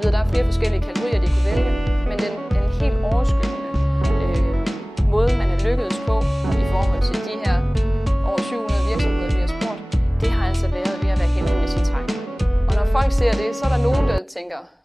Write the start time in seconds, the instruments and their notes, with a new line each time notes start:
Already playing: upright piano E3 B3 D4 F#4 A4
0.03 upright bass E1, kick, closed hi-hat
0.33 tenor saxophone E4, kick, closed hi-hat
0.65 closed hi-hat
0.82 tenor saxophone D4
0.96 cross-stick, snare, closed hi-hat
1.13 kick
1.26 upright bass B1, open hi-hat
1.51 upright piano E3 B3
1.55 upright bass E1, tenor saxophone D4, upright piano E4 F#4, kick
1.60 upright piano B4
1.87 kick
2.06 tenor saxophone B3
2.18 tenor saxophone A3, cross-stick, snare
2.37 tenor saxophone C#4
2.50 upright bass E1, tenor saxophone B3, kick
2.80 tenor saxophone A3, kick
3.12 tenor saxophone C#4, kick
3.29 kick
3.43 cross-stick, snare
3.74 upright bass C#2, snare
4.01 upright bass F#1, upright piano F#3 C#4, tenor saxophone C#4, kick, closed hi-hat
4.06 upright piano E4 G#4
4.11 upright piano A4
4.35 kick, closed hi-hat
4.53 tenor saxophone E4
4.67 cross-stick, snare, closed hi-hat
4.97 upright bass F#1, kick, closed hi-hat
5.28 tenor saxophone E4, kick, closed hi-hat
5.59 closed hi-hat
5.78 tenor saxophone C#4
5.90 cross-stick, snare, closed hi-hat
6.07 kick
6.21 upright bass C#2, open hi-hat
6.44 upright piano F#3 C#4
6.49 upright bass F#1, tenor saxophone C#4, upright piano E4 G#4, kick, closed hi-hat
6.53 upright piano A4
6.82 kick, closed hi-hat
7.01 tenor saxophone B3
7.14 tenor saxophone A3, cross-stick, snare, closed hi-hat
7.32 tenor saxophone C#4
7.45 upright bass F#1, tenor saxophone B3, kick, closed hi-hat
7.75 tenor saxophone A3, kick, closed hi-hat
8.06 tenor saxophone C#4, kick, closed hi-hat
8.38 cross-stick, snare, closed hi-hat
8.69 upright bass B1, open hi-hat
8.94 upright piano E3 B3
8.99 upright bass E1, upright piano D4 F#4, tenor saxophone D4, kick, closed hi-hat
9.03 upright piano A4
9.29 kick, closed hi-hat
9.49 tenor saxophone E4
9.61 cross-stick, snare, closed hi-hat
9.92 upright bass E1, kick, closed hi-hat
10.22 tenor saxophone E4, kick, closed hi-hat
10.54 closed hi-hat
10.72 tenor saxophone D4
10.85 cross-stick, snare, closed hi-hat
11.02 kick
11.16 upright bass B1, open hi-hat
11.41 upright piano E3 B3
11.45 upright bass E1, tenor saxophone D4, upright piano E4 F#4, kick, closed hi-hat
11.50 upright piano B4
11.77 kick, closed hi-hat
11.96 tenor saxophone B3
12.08 tenor saxophone A3, cross-stick, snare, closed hi-hat
12.27 tenor saxophone C#4
12.39 upright bass E1, tenor saxophone B3, kick, closed hi-hat
12.70 tenor saxophone A3, kick, closed hi-hat
13.01 tenor saxophone C#4, kick, closed hi-hat
13.18 kick
13.33 cross-stick, snare, closed hi-hat
13.63 upright bass C#2, snare, open hi-hat
13.91 upright bass F#1, upright piano F#3 C#4, tenor saxophone C#4, kick, closed hi-hat
13.96 upright piano E4 G#4
14.00 upright piano A4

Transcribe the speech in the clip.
Der er flere forskellige kategorier, de kunne vælge, men den, den helt overskyggende øh, måde, man er lykkedes på i forhold til de her over 700 virksomheder, vi har spurgt, det har altså været ved at være heldig med sin timing. Og når folk ser det, så er der nogen, der tænker,